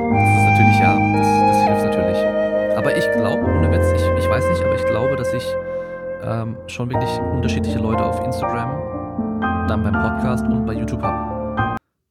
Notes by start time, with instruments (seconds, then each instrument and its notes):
Already playing: grand piano A#3 G4 A#4 C5 D5
0.10 grand piano G#1 G#2, flute G5
0.37 grand piano D#3
0.63 grand piano A#3
0.88 grand piano D#4
1.14 grand piano A#4, flute G#5
1.41 grand piano C5
1.67 grand piano A#4, flute D#5
1.97 grand piano C5
2.26 grand piano A#4
2.55 grand piano C5
2.82 grand piano A#4, flute D5
3.15 grand piano A#3
3.41 grand piano F2 A#3 D#4 G4, flute C5
3.45 grand piano F1 C5
6.93 grand piano A#1 A#4 D#5 G5 A#5
7.20 grand piano F2
7.45 grand piano A3
7.69 grand piano D4
7.92 grand piano F4 C5 F5 A5 C6
8.19 grand piano C5
8.42 grand piano F4 D5 G5 A#5 D6
8.69 grand piano C5
8.93 grand piano D4
9.18 grand piano A3
9.42 grand piano F2 G5 C6 D#6 G6
9.67 grand piano A3
9.94 grand piano D2 F5 A5 D6 F6
10.21 grand piano A2
10.48 grand piano A3
10.75 grand piano D4
11.03 grand piano F4 D5 G5 A5 D6
11.31 grand piano C5
11.57 grand piano A#1 G5 C6 D#6 G6